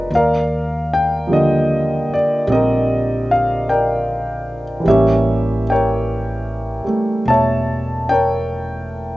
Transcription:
0.00 0.11 F3 soft
0.00 0.11 G#3 soft
0.00 0.11 A#3 soft
0.00 0.11 B3 soft
0.00 0.12 D4 soft
0.00 0.12 F4 soft
0.00 0.12 A#4 medium
0.00 0.12 B4 medium
0.00 0.13 D5 medium
0.00 0.13 D#5 soft
0.10 2.05 D#2 medium
0.15 2.46 A#4 medium
0.15 2.12 D5 medium
0.15 0.89 F5 medium
0.93 1.32 G5 medium
1.27 4.84 F3 soft
1.27 2.45 G3 soft
1.27 4.86 A#3 soft
1.32 4.86 D3 soft
1.32 2.13 D#5 medium
2.09 muted upright bass stroke soft
2.14 2.51 D5 medium
2.47 4.81 A#1 medium
2.47 4.82 G3 soft
2.47 4.86 C4 soft
2.52 4.84 G4 soft
2.52 3.68 A#4 soft
2.52 3.32 D#5 medium
3.31 3.65 F5 medium
3.69 4.83 A#4 soft
3.69 4.83 D5 soft
3.69 4.63 G5 medium
4.80 9.16 E3 soft
4.80 6.83 G3 soft
4.85 6.82 A1 medium
4.85 9.16 A#3 soft
4.85 7.23 G4 soft
4.85 5.63 E5 medium
4.90 9.16 C#4 soft
4.90 5.70 C#5 soft
5.70 8.05 A#4 soft
5.70 7.29 C#5 soft
5.70 6.84 G5 medium
6.84 9.16 G3 soft
6.84 9.16 A3 soft
6.84 muted upright bass stroke soft
7.25 9.16 E1 medium
7.25 8.10 A5 medium
7.30 8.10 C#5 soft
7.30 9.16 E5 soft
8.09 9.16 A#4 soft
8.09 9.16 C#5 soft
8.09 9.16 G5 medium

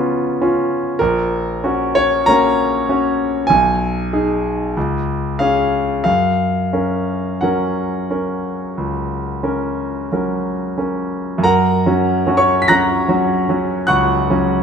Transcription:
0.00 1.02 C#3 soft
0.00 0.37 B3 soft
0.00 0.41 C#4 soft
0.00 0.42 F4 soft
0.00 0.39 C#5 medium
0.41 0.96 C#4 soft
0.41 0.96 F4 soft
0.99 1.62 A#1 medium
0.99 1.96 A#4 medium
1.64 2.24 C#4 soft
1.64 2.24 F#4 soft
1.95 2.27 C#5 medium
2.26 2.85 A#3 soft
2.26 2.85 C#4 soft
2.26 2.85 F#4 soft
2.26 3.48 A#5 loud
2.89 3.46 C#4 soft
2.89 3.46 F#4 soft
3.47 4.10 B1 medium
3.47 5.39 G#5 medium
4.13 4.72 D#4 soft
4.13 4.72 G#4 soft
4.77 5.39 C#2 medium
5.39 6.02 C#4 soft
5.39 6.02 G#4 soft
5.39 6.02 F5 medium
6.04 6.71 F#2 soft
6.04 7.41 F5 medium
6.73 7.38 C#4 soft
6.73 7.38 A#4 soft
7.41 8.06 F#3 soft
7.41 8.06 C#4 soft
7.41 8.07 A#4 soft
7.41 10.11 F#5 medium
8.10 8.74 C#4 soft
8.10 8.74 A#4 soft
8.77 9.42 C#2 soft
9.43 10.07 C#4 soft
9.43 10.07 A#4 soft
10.12 10.75 F#3 soft
10.12 10.76 C#4 soft
10.12 10.76 A#4 soft
10.78 11.40 C#4 soft
10.78 11.40 A#4 soft
11.38 11.82 F#2 medium
11.44 12.34 A#4 medium
11.44 12.34 F#5 medium
11.44 12.38 A#5 medium
11.86 12.24 F#3 soft
11.86 12.24 C#4 soft
11.86 12.24 F#4 soft
12.27 12.64 F#3 soft
12.27 12.65 C#4 soft
12.27 12.65 F#4 soft
12.37 12.60 C#5 medium
12.37 12.62 C#6 medium
12.62 12.69 B6 medium
12.68 13.06 F#3 soft
12.68 13.06 C#4 soft
12.68 13.06 F#4 soft
12.68 13.86 A#5 medium
12.68 13.85 F#6 medium
12.68 13.90 A#6 medium
13.09 13.45 F#3 soft
13.09 13.46 C#4 soft
13.09 13.46 F#4 soft
13.49 13.86 F#3 soft
13.49 13.86 C#4 soft
13.49 13.86 F#4 soft
13.87 14.28 C#2 medium
13.87 14.63 F#5 medium
13.87 14.63 C#6 medium
13.87 14.63 F#6 medium
14.30 14.63 F#3 soft
14.30 14.63 C#4 soft
14.30 14.63 F#4 soft

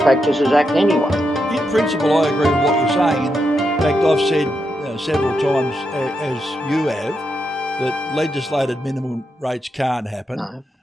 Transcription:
0.00 5.13 G2 medium
0.00 5.13 D3 medium
0.00 0.22 D#4 medium
0.00 0.20 D#5 medium
0.20 0.45 D4 medium
0.20 0.43 D5 medium
0.20 0.24 D#5 medium
0.45 0.67 C4 medium
0.65 0.90 D4 medium
0.65 1.07 D5 medium
0.88 0.96 D#4 medium
0.88 frame drum soft
1.10 1.32 D4 loud
1.10 1.52 D5 medium
1.10 frame drum medium
1.33 1.55 C4 medium
1.33 frame drum soft
1.56 1.77 D4 loud
1.56 1.76 D5 medium
1.77 1.99 D#4 medium
1.77 1.99 D#5 medium
1.77 frame drum medium
2.00 2.23 D4 medium
2.00 2.21 D5 medium
2.22 2.45 G4 loud
2.22 2.46 G5 medium
2.22 frame drum soft
2.44 2.66 F4 loud
2.44 2.92 F5 loud
2.44 frame drum loud
2.67 2.89 D#4 medium
2.67 frame drum soft
2.89 3.10 D4 medium
2.89 3.11 D5 medium
3.11 3.34 C4 medium
3.11 3.18 C5 medium
3.11 frame drum medium
3.35 3.57 D4 medium
3.35 3.59 D5 medium
3.57 3.81 F4 medium
3.57 3.79 F5 medium
3.57 frame drum soft
3.79 4.88 G4 loud
3.79 4.87 G5 medium
3.79 frame drum medium
4.46 frame drum medium
5.13 8.62 G2 medium
5.13 8.62 D3 medium
5.13 9.03 G4 medium
5.13 5.24 G5 medium
5.13 frame drum medium
5.23 5.32 A5 medium
5.30 5.40 G5 medium
5.38 5.47 A5 medium
5.46 5.56 G5 medium
5.54 5.63 A5 medium
5.62 5.72 G5 medium
5.71 5.79 A5 medium
5.77 5.87 G5 medium
5.86 5.94 A5 medium
5.92 6.01 G5 medium
6.00 6.08 A5 medium
6.07 6.16 G5 medium
6.14 6.24 A5 medium
6.23 6.32 G5 medium
6.30 6.40 A5 medium
6.38 6.47 G5 medium
6.46 6.56 A5 medium
6.54 6.62 G5 medium
6.60 6.70 A5 medium
6.69 6.78 G5 medium
6.77 6.86 A5 medium
6.84 6.93 G5 medium
6.91 7.03 A5 medium
7.01 7.10 G5 medium
7.09 7.18 A5 medium
7.16 8.63 G5 loud

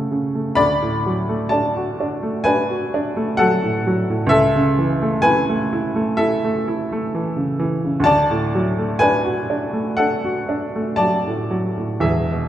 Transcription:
0.00 0.56 F#1 medium
0.00 0.57 F#2 medium
0.00 0.11 C#3 medium
0.00 0.35 A3 medium
0.00 0.63 C#4 medium
0.00 0.62 A4 medium
0.00 0.12 F#5 medium
0.11 0.50 C#3 medium
0.35 0.59 A3 medium
0.55 4.28 D2 medium
0.55 1.48 D5 loud
0.55 1.51 B5 loud
0.82 1.20 A2 medium
1.06 1.44 F#3 medium
1.29 1.68 A3 medium
1.49 1.91 D4 medium
1.49 2.43 D5 medium
1.49 2.47 A5 loud
1.77 2.16 F#4 medium
2.00 2.39 D4 medium
2.23 2.61 A3 medium
2.44 2.85 D4 medium
2.44 3.35 B4 medium
2.44 3.38 G#5 loud
2.70 3.08 F#4 medium
2.94 3.31 D4 medium
3.17 3.54 A3 medium
3.37 3.77 F#3 medium
3.37 4.28 A4 medium
3.37 4.31 F#5 loud
3.64 4.00 A2 medium
3.87 4.24 F#3 medium
4.10 4.33 A2 medium
4.26 7.99 C#2 medium
4.26 5.19 A4 medium
4.26 5.23 E5 loud
4.56 4.92 C#3 medium
4.78 5.15 E3 medium
5.02 5.39 A3 medium
5.22 5.62 E4 medium
5.22 6.15 B4 medium
5.22 6.18 G#5 loud
5.49 5.87 A3 medium
5.73 6.11 E4 medium
5.96 6.34 A3 medium
6.17 6.57 E4 medium
6.17 7.55 A4 medium
6.17 7.58 E5 loud
6.45 6.81 A3 medium
6.68 7.04 E4 medium
6.92 7.28 A3 medium
7.15 7.51 E3 medium
7.37 7.74 C#3 medium
7.60 7.97 E3 medium
7.85 8.07 C#3 medium
8.00 11.97 D2 medium
8.04 8.97 D5 loud
8.04 9.00 A5 loud
8.31 8.68 A2 medium
8.55 8.92 F#3 medium
8.79 9.16 A3 medium
8.99 9.40 D4 medium
8.99 9.94 B4 medium
8.99 9.97 G#5 loud
9.25 9.64 F#4 medium
9.50 9.89 D4 medium
9.73 10.13 A3 medium
9.97 10.39 D4 medium
9.97 10.95 A4 medium
9.97 10.98 F#5 loud
10.25 10.64 F#4 medium
10.49 10.89 D4 medium
10.76 11.15 A3 medium
10.96 11.40 F#3 medium
10.96 11.99 D5 medium
10.96 12.03 A5 loud
11.27 11.68 A2 medium
11.51 11.93 F#3 medium
11.78 12.04 A2 medium
12.00 12.48 E1 medium
12.00 12.48 E2 medium
12.00 12.48 G#4 medium
12.00 12.48 E5 loud
12.32 12.48 B2 medium

